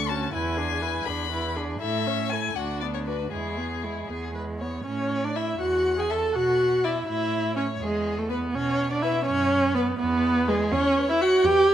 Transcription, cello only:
0, 0, Header, 1, 2, 480
1, 0, Start_track
1, 0, Key_signature, 3, "major"
1, 0, Tempo, 495050
1, 323, Time_signature, 6, 3, 24, 8
1, 2726, Tempo, 505051
1, 6086, Tempo, 485830
1, 11411, End_track
2, 0, Start_track
2, 0, Title_t, "Cello"
2, 0, Program_c, 0, 42
2, 0, Note_on_c, 0, 38, 52
2, 236, Note_off_c, 0, 38, 0
2, 314, Note_on_c, 0, 40, 58
2, 944, Note_off_c, 0, 40, 0
2, 1022, Note_on_c, 0, 40, 51
2, 1666, Note_off_c, 0, 40, 0
2, 1751, Note_on_c, 0, 45, 55
2, 2396, Note_off_c, 0, 45, 0
2, 2481, Note_on_c, 0, 38, 42
2, 3122, Note_off_c, 0, 38, 0
2, 3207, Note_on_c, 0, 40, 43
2, 3852, Note_off_c, 0, 40, 0
2, 3941, Note_on_c, 0, 40, 38
2, 4585, Note_off_c, 0, 40, 0
2, 4664, Note_on_c, 0, 45, 45
2, 5258, Note_off_c, 0, 45, 0
2, 5370, Note_on_c, 0, 40, 46
2, 5964, Note_off_c, 0, 40, 0
2, 6081, Note_on_c, 0, 47, 48
2, 6687, Note_off_c, 0, 47, 0
2, 6800, Note_on_c, 0, 45, 48
2, 7409, Note_off_c, 0, 45, 0
2, 7523, Note_on_c, 0, 40, 49
2, 8134, Note_off_c, 0, 40, 0
2, 8255, Note_on_c, 0, 47, 57
2, 8857, Note_off_c, 0, 47, 0
2, 8978, Note_on_c, 0, 42, 59
2, 9578, Note_off_c, 0, 42, 0
2, 9688, Note_on_c, 0, 40, 57
2, 10292, Note_off_c, 0, 40, 0
2, 10410, Note_on_c, 0, 40, 73
2, 11015, Note_off_c, 0, 40, 0
2, 11123, Note_on_c, 0, 40, 60
2, 11411, Note_off_c, 0, 40, 0
2, 11411, End_track
0, 0, End_of_file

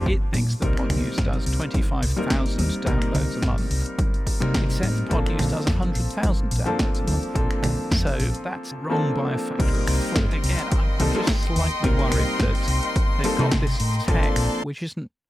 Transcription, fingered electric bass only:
0, 0, Header, 1, 3, 480
1, 0, Start_track
1, 0, Tempo, 560748
1, 534, Time_signature, 4, 2, 24, 8
1, 12532, End_track
2, 0, Start_track
2, 0, Title_t, "Fingered electric bass"
2, 0, Program_c, 0, 33
2, 0, Note_on_c, 0, 41, 89
2, 110, Note_off_c, 0, 41, 0
2, 291, Note_on_c, 0, 46, 92
2, 455, Note_off_c, 0, 46, 0
2, 531, Note_on_c, 0, 36, 91
2, 617, Note_off_c, 0, 36, 0
2, 768, Note_on_c, 0, 36, 98
2, 855, Note_off_c, 0, 36, 0
2, 1011, Note_on_c, 0, 43, 86
2, 1097, Note_off_c, 0, 43, 0
2, 1252, Note_on_c, 0, 36, 95
2, 1337, Note_off_c, 0, 36, 0
2, 1732, Note_on_c, 0, 36, 80
2, 1817, Note_off_c, 0, 36, 0
2, 2212, Note_on_c, 0, 39, 72
2, 2297, Note_off_c, 0, 39, 0
2, 2450, Note_on_c, 0, 36, 94
2, 2536, Note_off_c, 0, 36, 0
2, 2693, Note_on_c, 0, 36, 100
2, 2778, Note_off_c, 0, 36, 0
2, 2931, Note_on_c, 0, 43, 87
2, 3017, Note_off_c, 0, 43, 0
2, 3171, Note_on_c, 0, 36, 93
2, 3257, Note_off_c, 0, 36, 0
2, 3781, Note_on_c, 0, 48, 98
2, 4071, Note_off_c, 0, 48, 0
2, 4132, Note_on_c, 0, 45, 91
2, 4296, Note_off_c, 0, 45, 0
2, 4373, Note_on_c, 0, 34, 101
2, 4458, Note_off_c, 0, 34, 0
2, 4615, Note_on_c, 0, 34, 101
2, 4698, Note_off_c, 0, 34, 0
2, 4855, Note_on_c, 0, 41, 92
2, 4939, Note_off_c, 0, 41, 0
2, 5095, Note_on_c, 0, 34, 96
2, 5179, Note_off_c, 0, 34, 0
2, 5577, Note_on_c, 0, 34, 83
2, 5660, Note_off_c, 0, 34, 0
2, 6057, Note_on_c, 0, 38, 76
2, 6140, Note_off_c, 0, 38, 0
2, 6295, Note_on_c, 0, 34, 98
2, 6379, Note_off_c, 0, 34, 0
2, 6535, Note_on_c, 0, 34, 100
2, 6618, Note_off_c, 0, 34, 0
2, 6773, Note_on_c, 0, 41, 93
2, 6858, Note_off_c, 0, 41, 0
2, 7014, Note_on_c, 0, 34, 98
2, 7098, Note_off_c, 0, 34, 0
2, 8212, Note_on_c, 0, 36, 101
2, 8297, Note_off_c, 0, 36, 0
2, 8452, Note_on_c, 0, 36, 101
2, 8537, Note_off_c, 0, 36, 0
2, 8694, Note_on_c, 0, 43, 90
2, 8778, Note_off_c, 0, 43, 0
2, 8933, Note_on_c, 0, 36, 101
2, 9018, Note_off_c, 0, 36, 0
2, 9414, Note_on_c, 0, 36, 88
2, 9498, Note_off_c, 0, 36, 0
2, 9895, Note_on_c, 0, 39, 80
2, 9979, Note_off_c, 0, 39, 0
2, 10132, Note_on_c, 0, 36, 99
2, 10217, Note_off_c, 0, 36, 0
2, 10377, Note_on_c, 0, 36, 103
2, 10459, Note_off_c, 0, 36, 0
2, 10612, Note_on_c, 0, 43, 92
2, 10697, Note_off_c, 0, 43, 0
2, 10852, Note_on_c, 0, 36, 100
2, 10937, Note_off_c, 0, 36, 0
2, 11461, Note_on_c, 0, 48, 108
2, 11751, Note_off_c, 0, 48, 0
2, 11813, Note_on_c, 0, 45, 93
2, 11976, Note_off_c, 0, 45, 0
2, 12051, Note_on_c, 0, 34, 102
2, 12137, Note_off_c, 0, 34, 0
2, 12291, Note_on_c, 0, 34, 105
2, 12376, Note_off_c, 0, 34, 0
2, 12532, End_track
3, 0, Start_track
3, 0, Title_t, "Muted fingered electric bass strokes"
3, 6666, Note_on_c, 9, 29, 42
3, 6751, Note_off_c, 9, 29, 0
3, 12532, End_track
0, 0, End_of_file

